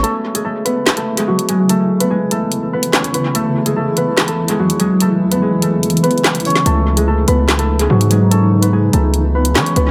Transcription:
Already playing: harp B3 C#4 F#4 B4 C#5
0.03 ambient pad C#3 E3 A3 E4, harp A3 A4, closed hi-hat
0.35 harp G#3 G#4, closed hi-hat
0.45 harp A3 A4
0.65 harp B3 B4, closed hi-hat
0.87 snare, clap, closed hi-hat
0.97 harp A3 A4, closed hi-hat
1.17 harp G#3 G#4, closed hi-hat
1.28 harp F#3 F#4
1.39 closed hi-hat
1.49 harp G#3 G#4, closed hi-hat
1.69 harp A3 A4, closed hi-hat
2.00 harp B3 B4, closed hi-hat
2.10 harp G#3 G#4
2.31 harp A3 A4, closed hi-hat
2.52 closed hi-hat
2.73 harp B3 B4
2.83 closed hi-hat
2.93 harp C#4 C#5, snare, clap
3.04 closed hi-hat
3.14 harp B3 B4, closed hi-hat
3.35 harp A3 A4, closed hi-hat
3.66 harp G#3 G#4, closed hi-hat
3.76 harp A3 A4
3.97 harp B3 B4, closed hi-hat
4.17 snare, clap, closed hi-hat
4.28 harp A3 A4, closed hi-hat
4.48 harp G#3 G#4, closed hi-hat
4.59 harp F#3 F#4
4.70 closed hi-hat
4.79 harp G#3 G#4, closed hi-hat
5.00 harp A3 A4, closed hi-hat
5.31 harp B3 B4, closed hi-hat
5.42 harp G#3 G#4
5.62 harp A3 A4, closed hi-hat
5.83 closed hi-hat
5.90 closed hi-hat
5.97 closed hi-hat
6.03 harp B3 B4, closed hi-hat
6.11 closed hi-hat
6.18 closed hi-hat
6.24 snare, clap
6.35 closed hi-hat
6.40 closed hi-hat
6.45 harp C#4 C#5, closed hi-hat, open hi-hat
6.50 closed hi-hat
6.55 snare
6.66 808-style bass C#2, harp A3 A4, ambient pad D#4, closed hi-hat
6.97 harp G#3 G#4, closed hi-hat
7.08 harp A3 A4
7.28 808-style bass C#2, harp B3 B4, closed hi-hat
7.49 snare, clap, closed hi-hat
7.59 harp A3 A4, closed hi-hat
7.79 harp G#3 G#4, closed hi-hat
7.90 808-style bass G#2, harp F#3 F#4
8.01 closed hi-hat
8.11 harp G#3 G#4, closed hi-hat
8.31 harp C#4 A4, closed hi-hat
8.62 harp B3 B4, closed hi-hat
8.73 harp G#3 G#4
8.93 808-style bass C#2, harp A3 A4, closed hi-hat
9.14 closed hi-hat
9.35 harp B3 B4
9.45 closed hi-hat
9.55 808-style bass E3, harp C#4 C#5, snare, clap
9.66 closed hi-hat
9.76 808-style bass C#2, harp B3 B4, closed hi-hat

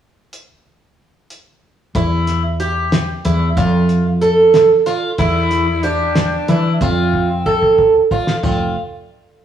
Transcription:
0.33 closed hi-hat
1.30 closed hi-hat
1.95 fretless electric bass E2, twelve-string acoustic guitar E4, kick, closed hi-hat
2.27 snare, closed hi-hat
2.60 twelve-string acoustic guitar G4, closed hi-hat
2.92 snare, closed hi-hat
3.25 fretless electric bass E2, twelve-string acoustic guitar E4, closed hi-hat
3.57 fretless electric bass F2, twelve-string acoustic guitar F4, kick, closed hi-hat
3.89 closed hi-hat
4.22 twelve-string acoustic guitar A4, closed hi-hat
4.54 snare, closed hi-hat
4.86 twelve-string acoustic guitar F4, snare, closed hi-hat
5.18 fretless electric bass E2, twelve-string acoustic guitar E4, alto saxophone E4, kick, closed hi-hat
5.51 snare, closed hi-hat
5.83 alto saxophone D4, twelve-string acoustic guitar G4, closed hi-hat
6.15 snare, closed hi-hat
6.48 fretless electric bass E3, twelve-string acoustic guitar E4, closed hi-hat
6.81 fretless electric bass F2, alto saxophone C4, twelve-string acoustic guitar F4, kick, closed hi-hat
7.13 kick
7.46 twelve-string acoustic guitar A4, kick
7.62 kick
7.78 kick
8.11 twelve-string acoustic guitar F4, kick
8.27 snare
8.43 fretless electric bass F1, alto saxophone C4, twelve-string acoustic guitar F4, kick, floor tom, splash

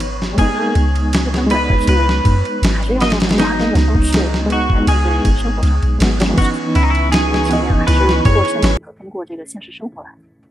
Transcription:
Already playing: 808-style bass G#1, reed electric piano E3 B3 D#4, synth texture C#5
0.00 ride
0.22 snare
0.34 reed electric piano G#3 B3, kick, ride
0.39 reed electric piano D#4, clean electric guitar G#4
0.75 808-style bass C#2, ride
0.96 ride
1.13 snare, ride
1.34 snare
1.47 reed electric piano G#3, ride
1.51 reed electric piano B3 D#4, clean electric guitar B4
1.70 kick
1.87 808-style bass C#2, clean electric guitar B4, ride
2.09 snare
2.25 808-style bass F#2, kick, ride
2.45 ride
2.62 808-style bass G#1, snare, ride
2.83 ride
3.00 clean electric guitar D#5, snare, ride
3.10 snare, ride
3.20 snare, ride
3.29 snare, ride
3.34 reed electric piano G#3 B3, ride
3.39 clean electric guitar D#4, reed electric piano D#4, snare
3.59 snare
3.75 808-style bass C#2, snare, ride
3.95 kick
4.13 snare, ride
4.34 snare
4.46 reed electric piano G#3 B3
4.50 reed electric piano D#4, clean electric guitar F#4, ride
4.70 kick
4.87 808-style bass C#2, clean electric guitar G#4, ride
5.25 808-style bass G#1, kick, ride
5.63 808-style bass C#2, ride
5.83 808-style bass B1, ride
5.99 808-style bass G#1, reed electric piano G#3 B3 F#4, snare, ride
6.20 snare, ride
6.34 reed electric piano E3 B3, celesta C#4, kick, ride
6.38 reed electric piano D#4, clean electric guitar F#4, string section B4 G#5 C#6
6.75 808-style bass C#2, celesta C#4, clean electric guitar E4, ride
6.83 clean electric guitar D#4
6.90 clean electric guitar E4
6.95 ride
7.12 celesta D#4, clean electric guitar G#4, snare, ride
7.34 snare
7.46 reed electric piano E3 B3
7.50 celesta C#4, reed electric piano D#5, ride
7.70 kick
7.87 808-style bass C#2, celesta E4, clean electric guitar B4, ride
8.09 snare
8.25 808-style bass F#2, celesta G#4, clean electric guitar C#5, kick, ride
8.45 ride
8.63 808-style bass G#1, snare, ride

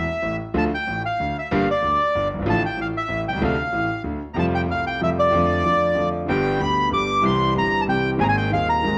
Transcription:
Already playing: bandoneon E5
0.22 grand piano A1 A2
0.54 grand piano D2 D3 F3 A3 F4, bandoneon A5
0.74 bandoneon G5
0.87 grand piano A1 A2
1.06 bandoneon F5
1.20 grand piano D2 D3
1.38 bandoneon E5
1.51 grand piano G1 G2 D3 G3 A#3 G4, bandoneon F5
1.71 bandoneon D5
1.82 grand piano D2 D3
2.15 grand piano G1 G2
2.34 grand piano F#1
2.39 grand piano G1 G#1
2.46 grand piano A1 A2 D3 F3 A3 F4, bandoneon A5
2.66 bandoneon G5
2.77 grand piano A1 A2
2.81 bandoneon F5
2.97 bandoneon E5
3.08 grand piano A1 A2
3.28 grand piano B1, bandoneon G5
3.33 grand piano C2
3.37 grand piano C#2
3.41 grand piano D2 C3 D3 F3 A3 D4, bandoneon F5
3.73 grand piano A1 A2
4.04 grand piano D2 D3
4.34 grand piano F2 C3 F3 G3 A3, bandoneon A#5
4.38 grand piano F4, bandoneon A5
4.55 bandoneon G5
4.67 grand piano C2 C3 G3 A3 F4, bandoneon F5
4.87 bandoneon G5
4.99 grand piano F2 C3 F3 G3 A3 F4
5.03 bandoneon E5
5.19 bandoneon D5
5.32 grand piano F2 D3 F3 A3 F4
5.64 grand piano F2 D3 F3 A3 F4
5.95 grand piano F2 D3 F3 A3 F4
6.26 grand piano G1 G2 D3 G3 B3, bandoneon G5
6.31 grand piano G4
6.59 grand piano D2 D3 G3 B3 G4, bandoneon B5
6.89 grand piano G1 G2 D3 G3 B3 G4
6.93 bandoneon D6
7.21 grand piano C2 C3 E3 G3 C4, bandoneon C6
7.25 grand piano G4
7.54 grand piano G1 G2 E3 G3 C4
7.58 grand piano G4, bandoneon A#5
7.81 grand piano E3, bandoneon A5
7.86 grand piano C2 C3 G3 C4 G4, bandoneon G5
8.17 grand piano G#1 G#2 D#3 A#3 C4 G#4, bandoneon G#5
8.23 bandoneon A#5
8.29 bandoneon G#5
8.37 bandoneon G5
8.50 grand piano D#1 D#2 D#3 A#3 C4 G#4, bandoneon F5
8.69 bandoneon A#5
8.82 grand piano G#1 G#2 D#3 A#3 C4
8.87 grand piano G#4

